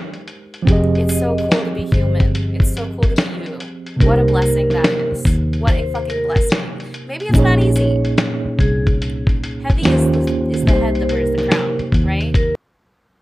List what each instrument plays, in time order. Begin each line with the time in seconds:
Already playing: tine electric piano G#3 D#4 G4 A#4 C5
0.14 closed hi-hat
0.28 closed hi-hat
0.54 closed hi-hat
0.62 tine electric piano F3 C4
0.67 fingered electric bass F1, tine electric piano G4 G#4, kick, closed hi-hat
0.72 tine electric piano D#5
0.95 closed hi-hat
1.09 vibraphone D#5, closed hi-hat
1.38 closed hi-hat
1.51 snare, closed hi-hat, tambourine
1.78 muted fingered electric bass stroke
1.92 fingered electric bass G1, vibraphone C5, kick, closed hi-hat
2.20 kick, closed hi-hat
2.35 closed hi-hat
2.60 kick, closed hi-hat
2.77 closed hi-hat
3.03 kick, closed hi-hat
3.16 snare, closed hi-hat, tambourine
3.46 closed hi-hat
3.60 closed hi-hat
3.86 closed hi-hat
3.96 tine electric piano C3 A#3
4.00 fingered electric bass C2, tine electric piano D4 G4, vibraphone A#4, kick, closed hi-hat
4.06 tine electric piano D#4 C5
4.28 closed hi-hat
4.42 vibraphone A#4, closed hi-hat
4.70 snare, closed hi-hat
4.84 snare, closed hi-hat, tambourine
5.12 muted fingered electric bass stroke
5.25 fingered electric bass D#2, kick, closed hi-hat
5.53 closed hi-hat
5.67 vibraphone C5, kick, closed hi-hat
5.95 closed hi-hat
6.10 vibraphone A#4, closed hi-hat
6.36 kick, closed hi-hat
6.50 snare, closed hi-hat, tambourine
6.80 closed hi-hat
6.94 closed hi-hat
7.20 closed hi-hat
7.29 tine electric piano A#2 A#3 C#4
7.34 fingered electric bass A#1, tine electric piano D#4 G#4, kick, closed hi-hat
7.39 tine electric piano C#5
7.62 closed hi-hat
7.76 vibraphone C#5, closed hi-hat
8.05 closed hi-hat
8.18 snare, closed hi-hat, tambourine
8.46 muted fingered electric bass stroke
8.59 fingered electric bass C2, vibraphone G#4, kick, closed hi-hat
8.87 kick, closed hi-hat
9.02 closed hi-hat
9.27 kick, closed hi-hat
9.43 closed hi-hat
9.70 kick, closed hi-hat
9.82 fingered electric bass D#2, tine electric piano D#3 A#3 C#4 F4 G4, snare, closed hi-hat, tambourine
9.87 tine electric piano C5
10.13 closed hi-hat
10.27 closed hi-hat
10.54 closed hi-hat
10.63 tine electric piano C3 A#3
10.67 fingered electric bass C2, tine electric piano D#4 G4, vibraphone C5, kick, closed hi-hat
10.73 tine electric piano C5
10.95 closed hi-hat
11.09 vibraphone A#4, closed hi-hat
11.38 snare, closed hi-hat
11.51 snare, closed hi-hat, tambourine
11.79 muted fingered electric bass stroke, closed hi-hat
11.92 fingered electric bass D#2, kick, closed hi-hat
12.21 closed hi-hat
12.34 vibraphone A#4, kick, closed hi-hat